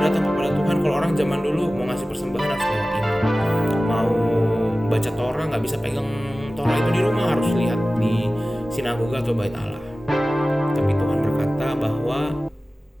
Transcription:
Already playing: G3 D4 F4 A4 C5
2.39 D5 B5
2.60 C5 A5
3.03 A4 F5
3.22 A2 A3 D4 G4
3.27 B4
6.65 A#2 A#3 D#4 G#4
6.70 C5
10.08 D3 D4 E4 G4
10.12 C5

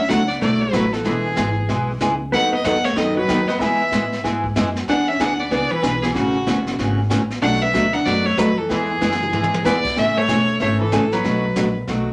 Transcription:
Already playing: C#4 E5
0.08 C#2 D3 F#3 A3 D4 E4 F#4 F#5, kick, snare, hi-hat pedal
0.28 B3 D5, snare
0.41 B1 D3 F#3 A3 E4 F#4 D5, brush sweep, kick, snare
0.61 F#3 B4
0.73 A1 D3 F#3 A3 E4 F#4, kick, snare, hi-hat pedal
0.93 E3 A4, snare
1.04 E1 E3 G#3 B3 E4 G#4, brush sweep, kick, snare
1.36 G#1 E3 G#3 B3 E4 G#4, kick, snare, hi-hat pedal
1.69 B1 E3 G#3 B3 E4 G#4, brush sweep, kick, snare
2.01 C#2 E3 G#3 B3 E4 G#4, kick, snare, hi-hat pedal
2.32 D#2 D#3 F#3 B3 D#4 A4 F#5, brush sweep, kick, snare
2.52 B3 D#5
2.64 E2 D#3 F#3 B3 D#4 A4 F#5, kick, snare, hi-hat pedal
2.84 A3 C#5, snare
2.96 F#2 D#3 F#3 B3 D#4 A4 D#5, brush sweep, kick, snare
3.16 F#3 B4
3.28 D#2 D#3 F#3 B3 D#4 A4, kick, snare, hi-hat pedal
3.48 B3 D#5, snare
3.59 E2 E3 G#3 B3 E4 G#4 E5, brush sweep, kick, snare
3.92 A2 E3 G#3 B3 E4 G#4, kick, snare, hi-hat pedal
4.12 snare
4.23 G#2 E3 G#3 B3 E4 G#4, brush sweep, kick, snare
4.44 kick
4.56 F#2 E3 G#3 B3 E4 G#4, snare, hi-hat pedal
4.76 snare
4.88 E2 E3 B3 D4 G#4 F#5, brush sweep, kick, snare
5.08 C#4 E5
5.19 D2 E3 B3 D4 G#4 F#5, kick, snare, hi-hat pedal
5.40 B3 D5
5.51 C#2 E3 B3 D4 G#4 D5, brush sweep, kick, snare
5.71 E3 B4, muted upright bass stroke
5.82 B1 E3 B3 D4 G#4, kick, snare, hi-hat pedal
6.02 E3 G#4, snare
6.14 A1 C#3 E3 A3 C#4 F#4, brush sweep, kick, snare
6.46 F#1 C#3 E3 A3 C#4 F#4, kick, snare, hi-hat pedal
6.67 snare
6.78 G#1 C#3 E3 A3 C#4 F#4, brush sweep, kick, snare
7.10 A1 C#3 E3 A3 C#4 F#4, kick, snare, hi-hat pedal
7.30 snare
7.42 B1 B2 F#3 A3 D4 F#4 F#5, brush sweep, kick, snare
7.62 B3 E5
7.73 D2 B2 F#3 A3 D4 F#4, kick, snare, hi-hat pedal
7.93 D4 F#5
8.05 F#2 B2 F#3 A3 B3 D4 F#4 D5, brush sweep, kick, snare
8.26 A3 C#5
8.37 F2 B2 F#3 A3 D4 F#4 B4, kick, snare, hi-hat pedal
8.58 E3 A4
8.69 E2 E3 G#3 B3 E4 G#4, brush sweep, kick, snare
9.01 F#2 E3 G#3 B3 E4 G#4, snare, hi-hat pedal
9.12 snare
9.22 mid tom
9.32 G#2 E3 G#3 B3 E4 G#4, high tom
9.43 high tom
9.54 high tom
9.64 E2 E3 G#3 B3 E4 G#4 D5, snare, hi-hat pedal
9.85 kick, crash
9.96 A1 C#3 E3 A3 C#4 G#4 E5, brush sweep, snare
10.17 A3 C#5
10.27 E1 C#3 E3 A3 C#4 G#4, kick, snare, hi-hat pedal
10.60 G#1 C#3 E3 A3 C#4 G#4 C#5, brush sweep, kick, snare
10.80 E3 A4
10.92 A1 C#3 E3 A3 C#4 G#4, kick, snare, hi-hat pedal
11.12 F#3 B4, snare
11.24 B1 B2 F#3 A3 D4 F#4, brush sweep, kick, snare
11.56 A#1 B2 F#3 A3 D4 F#4, kick, snare, hi-hat pedal
11.87 B1 B2 F#3 A3 D4 F#4, brush sweep, kick, snare

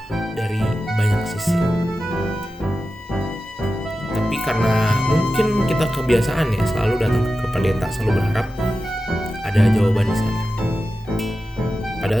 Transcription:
0.10 A1 A2 E3 A3 C4 E4 A4 G5 B5
0.36 G5
0.60 E1 E2 E3 A3 C4 E4 A4 E5
0.87 F#5
1.10 A1 A2 E3 A3 C4 E4 A4
1.37 E5
1.60 E1 E2 E3 A3 C4 E4 A4 A5
1.86 F1 A4
1.92 E2
1.98 F2 B4
2.04 F#2
2.10 G1 G2 E3 G3 B3 E4 G4 G5
2.59 G1 G2 E3 G3 B3 E4 G4 B5
3.09 G1 G2 E3 G3 B3 E4 G4
3.59 G1 G2 E3 G3 B3 E4 G4
3.85 G1 E5
3.91 F#1
3.97 G1
4.03 G#1
4.08 A1 A2 E3 A3 C4 E4 A4 C6
4.35 F#5
4.58 E1 E2 E3 A3 C4 E4 A4 G5
4.84 F#5
5.07 A1 A2 E3 A3 C4 E4 A4 E5
5.34 F#5
5.57 E1 E2 E3 A3 C4 E4 A4 E5
6.07 B1 B2 E3 F#3 B3 E4 F#4 B4 B5
6.34 D5
6.57 F#1 F#2 E3 F#3 B3 E4 F#4 E5
6.84 F#5
7.07 B1 B2 D#3 F#3 B3 D#4 F#4 D#5 F#5
7.57 F#1 F#2 D#3 F#3 B3 D#4 F#4
7.84 A5
8.07 E2 E3 G3 B3 E4 F#4 G5
8.33 G5
8.58 B1 B2 E3 G3 B3 E4 F#4 E5
8.84 F#5
9.08 E2 E3 G3 B3 E4 F#4
9.33 G5
9.58 B1 B2 E3 G3 B3 E4 F#4 B5
9.83 E5
9.95 A5
10.07 A1 A2 E3 A3 C4 E4 A4 C6
10.57 E1 E2 E3 A3 C4 E4 A4 A5
11.07 A1 A2 E3 A3 C4 E4 A4 G5
11.57 E1 E2 E3 A3 C4 E4 A4
11.82 A1 G5
11.89 G#1
11.94 A1
12.01 A#1
12.06 B1 B2 E3 A3 B3 F#4 F#5

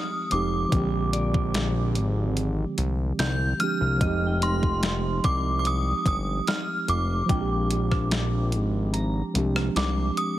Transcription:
Already playing: F3 G#3 C4 D#4 G4 D#5 D#6
0.30 F1 F3 G#3 C4 D#4 D6, closed hi-hat
0.35 G4
0.69 A#1 F3 G#3, kick, closed hi-hat
0.73 D3 C4
0.77 G4
1.13 D5, closed hi-hat
1.34 kick
1.54 snare, closed hi-hat
1.95 G#1, closed hi-hat
2.37 closed hi-hat
2.78 C2, closed hi-hat
3.19 C2 G6, snare, closed hi-hat
3.59 F3 G#3 C4 D4 F6, closed hi-hat
3.63 G4
3.81 C2
3.97 F1 F3 G#3 D#5, kick, closed hi-hat
4.02 C4 D#4
4.07 G4
4.27 G5
4.42 C6, closed hi-hat
4.63 kick
4.83 snare, closed hi-hat
5.24 C2 D6, kick, closed hi-hat
5.59 D6
5.65 D#6, closed hi-hat
6.06 G1 D#6, kick, closed hi-hat
6.47 F6, snare, closed hi-hat
6.88 F1 D6, closed hi-hat
7.26 A#1 F3 G#3 G5, kick, closed hi-hat
7.30 C4 D4
7.35 F4
7.41 G4
7.71 closed hi-hat
7.92 kick, cross-stick
8.11 snare, closed hi-hat
8.52 G#1, closed hi-hat
8.93 A#5, closed hi-hat
9.34 C2 F3 G#3 C4 D4, closed hi-hat
9.38 G4
9.56 cross-stick
9.76 C2 D6, snare, closed hi-hat
10.17 D#6, closed hi-hat

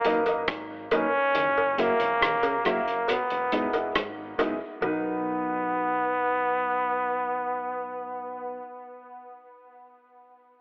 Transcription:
Already playing: A#3
0.05 F#1 F#3 A#3 D#4 A#4 B4 D#5, closed hi-hat
0.26 A#4 B4 D#5, closed hi-hat, cowbell
0.48 G#1, kick, cross-stick, closed hi-hat
0.91 F#3 A#3 C#4 D#4 A#4 B4 D#5, closed hi-hat, cowbell
1.35 F#1 D#3, closed hi-hat
1.58 cowbell
1.78 C#3 F#3 A#3 E4 F#4 A#4 E5, closed hi-hat
1.82 A#3
2.00 G#1 E3, closed hi-hat
2.21 A#1 D#3, cross-stick, closed hi-hat
2.43 C#3, closed hi-hat, cowbell
2.65 F#1 C#3 F#3 A#3 E4 F#4 A#4 E5, cross-stick, closed hi-hat
2.86 A#4 E5, muted clean electric guitar stroke, closed hi-hat
3.08 B2 B3, closed hi-hat, cowbell
3.30 E1, closed hi-hat
3.52 E1 G#2 G#3 B3 D#4 E4 G#4 D#5, closed hi-hat
3.73 E4 G#4 D#5, closed hi-hat, cowbell
3.95 G#1 G#2, cross-stick, closed hi-hat
4.38 F#1 B2 G#3 B3 D#4 E4 G#4 D#5, closed hi-hat, cowbell
4.81 B1 B2 F#3 B3 D#4 A#4 B4, cowbell
4.86 D#4

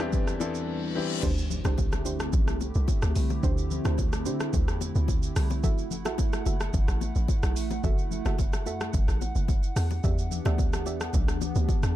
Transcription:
Already playing: E2 E3 G3 D4 D#4 B4
0.00 E3 B3 C4 D4 E4 G4, cross-stick, shaker
0.13 kick, reverse cymbal, low conga, shaker
0.27 cross-stick, shaker
0.40 E3 B3 C4 D4 E4 A4, high bongo, low bongo, shaker
0.55 shaker
0.95 E3 B3 C4 D4 E4 G4
1.23 D2 D3 A3 C4 D4 E4 G4 C5, kick, crash, impact, low conga, shaker
1.38 shaker
1.50 low conga, shaker
1.65 C2 D4 G4 C5, cross-stick, low bongo, shaker
1.78 kick, high bongo, shaker
1.92 cross-stick, low bongo, shaker
2.05 D2 D4 G4 C5, high bongo, shaker
2.20 cross-stick, shaker
2.33 A1, kick, low conga, shaker
2.48 C2, cross-stick, shaker
2.61 high bongo, low bongo, shaker
2.75 C2, shaker
2.88 kick, high bongo, shaker
3.02 D2, cross-stick, shaker
3.16 C2, open hi-hat, shaker
3.30 low bongo, shaker
3.43 D2 D4 G4 C5, kick, low conga, shaker
3.58 shaker
3.71 low conga, shaker
3.85 D2 D4 G4 C5, cross-stick, low bongo, shaker
3.98 kick, high bongo, shaker
4.13 cross-stick, low bongo, shaker
4.26 D3 D4 G4 C5, high bongo, shaker
4.40 cross-stick, shaker
4.53 D2, kick, low conga, shaker
4.68 E2, cross-stick, shaker
4.81 high bongo, low bongo, shaker
4.95 D2, shaker
5.08 kick, high bongo, shaker
5.23 shaker
5.36 C2, cross-stick, open hi-hat, shaker
5.50 low bongo, shaker
5.63 F#1 A3 F#4 A4 E5 F#5, kick, low conga, shaker
5.78 shaker
5.91 low conga, shaker
6.05 A1 F#4 A4 E5, cross-stick, low bongo, shaker
6.18 kick, high bongo, shaker
6.33 cross-stick, low bongo, shaker
6.46 F#1 F#4 A4 E5, high bongo, shaker
6.60 cross-stick, shaker
6.73 F#1, kick, low conga, shaker
6.88 A1, cross-stick, shaker
7.01 high bongo, low bongo, shaker
7.15 A1, shaker
7.28 kick, high bongo, shaker
7.43 B1, cross-stick, shaker
7.56 A1, open hi-hat, shaker
7.71 low bongo, shaker
7.84 F#1 F#4 A4 E5, kick, low conga, shaker
7.99 shaker
8.11 low conga, shaker
8.26 F#1 F#4 A4 E5, cross-stick, low bongo, shaker
8.39 kick, high bongo, shaker
8.53 cross-stick, low bongo, shaker
8.66 F#2 F#4 A4 E5, high bongo, shaker
8.81 cross-stick, shaker
8.93 F#1, kick, low conga, shaker
9.08 A1, cross-stick, shaker
9.21 high bongo, low bongo, shaker
9.35 F#1, shaker
9.48 kick, high bongo, shaker
9.63 shaker
9.76 E2 E3 B3 D4 G4, cross-stick, open hi-hat, shaker
9.90 low bongo, shaker
10.04 E2 G4 D5 E5, kick, low conga, shaker
10.18 shaker
10.31 low conga, shaker
10.45 D2 G4 D5 E5, cross-stick, low bongo, shaker
10.58 kick, high bongo, shaker
10.73 cross-stick, low bongo, shaker
10.86 E2 G4 D5 E5, high bongo, shaker
11.01 cross-stick, shaker
11.13 B1, kick, low conga, shaker
11.28 D2, cross-stick, shaker
11.41 high bongo, low bongo, shaker
11.55 D2, shaker
11.68 kick, high bongo, shaker
11.83 E2, cross-stick, shaker

